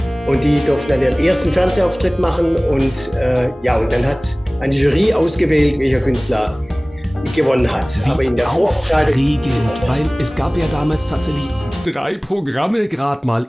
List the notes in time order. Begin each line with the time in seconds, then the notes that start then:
0.00 A#1 A#3 D4 F4 G#4, kick
0.33 D2, kick, closed hi-hat
0.45 A#3 D4 F4 G#4
0.55 snare, closed hi-hat
0.72 A#3 D4 F4 G#4
0.89 A#1, kick, closed hi-hat
1.12 F1 A#3 D4 F4 G#4, kick, closed hi-hat
1.45 G#1 C4, kick, closed hi-hat
1.56 A#3 D4 F4 G#4
1.67 A#3, snare, closed hi-hat
1.84 A#3 D4 F4 G#4
2.00 G1 F3, kick, closed hi-hat
2.23 F1 C4 D#4 F4 G#4, kick, closed hi-hat
2.57 G#1, kick, closed hi-hat
2.68 C4 D#4 F4 G#4
2.79 snare, closed hi-hat
2.96 C4 D#4 F4 G#4
3.12 G1 F5, kick, closed hi-hat
3.34 F1 C4 D#4 F4 G#4 G#5, closed hi-hat
3.68 G#1, kick, snare, closed hi-hat
3.80 C4 D#4 F4 G#4
3.90 G#5, snare, closed hi-hat
4.08 C4 D#4 F4 G#4
4.24 G#1 A#5, kick, closed hi-hat
4.46 A#1 A#3 D4 F4 G#4, kick, closed hi-hat
4.80 D2, kick, closed hi-hat
4.91 A#3 D4 F4 G#4
5.02 snare, closed hi-hat
5.19 A#3 D4 F4 G#4, snare
5.36 A#1, kick, closed hi-hat
5.58 F1 A#3 D4 F4 G#4, kick, closed hi-hat
5.92 G#1, kick, snare, closed hi-hat
6.02 A#3 D4 F4 G#4
6.14 snare, closed hi-hat
6.31 A#3 D4 F4 G#4
6.47 D2, kick, closed hi-hat
6.69 D#2 A#3 D4 D#4 G4, kick, closed hi-hat
7.04 G2, kick, closed hi-hat
7.15 A#3 D4 D#4 G4
7.25 snare, closed hi-hat
7.42 A#3 D4 D#4 G4
7.59 D#2, kick, closed hi-hat
7.70 A#1 A#3 G4
7.81 D2 A#3 D4 D#4 G4 A#4, kick, closed hi-hat
7.98 A#3 G4
8.15 D#2, kick, closed hi-hat
8.25 A#3 D4 D#4 G4
8.37 snare, closed hi-hat
8.53 A#3 D4 D#4 F4
8.70 G#1, kick, closed hi-hat
8.92 A#1 F3 A#3 D4 F4 G#4, kick, closed hi-hat
9.27 D2, kick, closed hi-hat
9.37 A#3 D4 F4 G#4
9.49 snare, closed hi-hat
9.65 A#3 D4 F4 G#4, snare
9.82 A#1, kick, closed hi-hat
10.04 F1 A#3 D4 F4 G#4, kick, closed hi-hat
10.21 closed hi-hat
10.30 B3
10.37 G#1 C4, kick, closed hi-hat
10.48 A#3 D4 F4 G#4, closed hi-hat
10.59 snare, closed hi-hat
10.76 A#3 D4 F4 G#4
10.92 G1 C4, kick, closed hi-hat
11.15 F2 F3 C4 D#4 F4 G#4, kick, closed hi-hat
11.49 G#2, kick, closed hi-hat
11.59 C4 D#4 F4 G#4
11.71 F2, snare, closed hi-hat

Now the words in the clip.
Und die durften dann ihren ersten Fernsehauftritt machen. Und äh, ja, und dann hat eine Jury ausgewählt, welcher Künstler gewonnen hat. Wie Aber in der aufregend, weil es gab ja damals tatsächlich drei Programme gerade mal